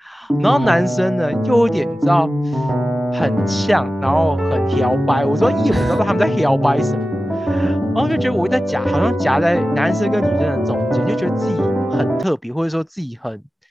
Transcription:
0.30 D3
0.47 C3
0.64 B2
1.32 A2
1.68 E3
2.02 D3
2.53 C3
2.69 B2
3.20 A2
3.37 G2
4.05 F#2
4.38 A4
4.56 G4
4.72 A2 F#4
4.90 C#3
5.07 B2
5.25 A2
5.41 G2 E4
5.58 A2
5.75 B2 B4
5.92 G2
6.09 A2 A4
6.26 B2
6.44 C#3
6.61 B2 G4
6.78 A2 F#4
7.12 G2
7.30 E4
7.47 F#2 D4
7.64 G2
7.82 A2
8.00 B2
8.16 G2 B3
8.51 D5
8.68 C5
8.85 F#2 D4 B4
9.03 F#4
9.20 G2 E4
9.37 D4
9.55 A2 C4 A4
9.71 D4
9.89 E4 E5
10.05 C4
10.22 F#2 D4 D5
10.39 E4
10.56 A2 F#4
10.74 E4 C5
10.90 B2 D4 B4
11.25 A2 C4
11.42 A4
11.58 G2 B3 G4
11.76 C4
11.93 B2 D4
12.10 E4

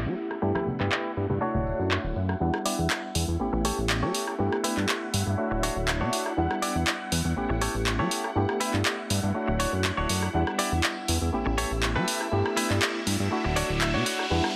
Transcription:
Already playing: A3 B3 C#4 E4 G4 F#5
0.06 F#3
0.17 tambourine
0.31 cross-stick, tambourine
0.42 G2 A3 B3 D4 E4 G4, muted clean electric guitar stroke, tambourine
0.55 E4 G4 B4, cross-stick, high conga
0.67 tambourine, high conga, low conga
0.80 G2 E4 G4 B4, clap, tambourine
0.92 clap
1.16 G2, tambourine
1.29 G2, tambourine, low conga
1.41 A3 D4 E4 F#4 C#5, tambourine
1.55 D1, low conga
1.67 tambourine
1.79 F#2, tambourine
1.91 clap
2.04 D1
2.15 F#2, tambourine
2.29 cross-stick, tambourine
2.40 E2 G3 B3 D4 E4 F#5
2.54 cross-stick
2.65 E4 G4 D5, open hi-hat
2.79 E2
2.90 muted clean electric guitar stroke, clap
3.15 E2, open hi-hat
3.28 E2
3.39 A1 A3 B3 C#4 E4 G4
3.53 A1, muted clean electric guitar stroke
3.65 G4 A4 C#5, open hi-hat
3.78 A1
3.89 muted clean electric guitar stroke, clap
4.03 F#3 G4 A4 C#5
4.15 open hi-hat
4.27 cross-stick
4.38 G2 A3 B3 D4 E4 G4
4.52 cross-stick
4.64 E4 G4 B4, open hi-hat
4.77 G2, clap
4.89 muted clean electric guitar stroke, clap
5.14 G2, open hi-hat
5.27 G2
5.37 A3 D4 E4 F#4 C#5
5.51 D1, muted clean electric guitar stroke
5.63 D4 F#4 C#5, open hi-hat
5.76 D1
5.88 muted clean electric guitar stroke, clap
6.01 B2 D4 F#4 C#5
6.13 open hi-hat
6.26 cross-stick
6.37 E2 G3 B3 D4 E4 F#5
6.51 cross-stick
6.62 E4 G4 D5, open hi-hat
6.75 E2
6.87 muted clean electric guitar stroke, clap
7.12 E2, open hi-hat
7.25 E2
7.36 A1 A3 B3 C#4 E4 G4
7.49 A1, muted clean electric guitar stroke
7.61 G4 A4 C#5, open hi-hat
7.74 A1
7.86 muted clean electric guitar stroke, clap
7.99 F#3 G4 A4 C#5
8.11 open hi-hat
8.24 cross-stick
8.35 G2 A3 B3 D4 E4 G4
8.49 cross-stick
8.60 E4 G4 B4, open hi-hat
8.74 G2, clap
8.85 muted clean electric guitar stroke, clap
9.10 G2, open hi-hat
9.23 G2
9.35 A3 D4 E4 F#4 C#5
9.48 D1, muted clean electric guitar stroke
9.60 D4 F#4 C#5, open hi-hat
9.73 F#2
9.84 muted clean electric guitar stroke, clap
9.97 D1 D4 F#4 C#5
10.09 F#2, open hi-hat
10.23 cross-stick
10.33 E2 G3 B3 D4 E4 E5 F#5, riser
10.47 cross-stick
10.59 E4 G4 D5, open hi-hat
10.72 E2
10.83 muted clean electric guitar stroke, clap
11.08 E2, open hi-hat
11.22 E2
11.33 A1 A3 B3 C#4 E4 G4
11.46 A1, muted clean electric guitar stroke
11.58 G4 A4 C#5, open hi-hat
11.71 A1
11.83 muted clean electric guitar stroke, clap
11.96 F#3 G4 A4 B4
12.08 open hi-hat
12.21 cross-stick
12.32 G2 A3 B3 D4 E4 G4
12.46 cross-stick
12.57 E4 G4 B4, open hi-hat
12.70 G2, clap
12.81 muted clean electric guitar stroke, clap
13.07 G2, open hi-hat
13.20 G2
13.31 A3 D4 E4 F#4
13.44 D1, muted clean electric guitar stroke
13.56 D4 F#4 C#5 D5, open hi-hat
13.69 D1
13.81 E5, muted clean electric guitar stroke, clap
13.94 B2 D4 F#4 C#5
14.06 F#5, open hi-hat
14.19 cross-stick
14.30 E2 G3 B3 D4 E4 F#5
14.44 cross-stick

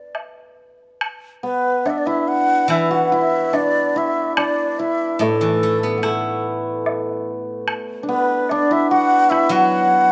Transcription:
Already playing: D4 D5
0.15 high woodblock, low woodblock
1.01 high woodblock
1.43 B3 B4
1.85 D4 D5 E5, low woodblock
1.98 D5
2.06 E4 E5
2.28 F#5
2.68 E3 E4 E5, high woodblock
2.91 F#4 F#5
3.12 E4 E5
3.53 D4 D5, low woodblock
3.96 E4 E5
4.37 D4 D5, high woodblock
4.79 E4 E5
5.19 A2 A3 A4, low woodblock
5.41 E3
5.63 A3
5.83 B3
5.98 B3
6.03 A3 E4, high woodblock
6.86 low woodblock
7.68 high woodblock
8.03 D4
8.09 B3 B4
8.49 D4 D5, low woodblock
8.71 E4 E5
8.91 F#4 F#5
9.30 E4 E5, high woodblock
9.49 F#3 F#4 F#5

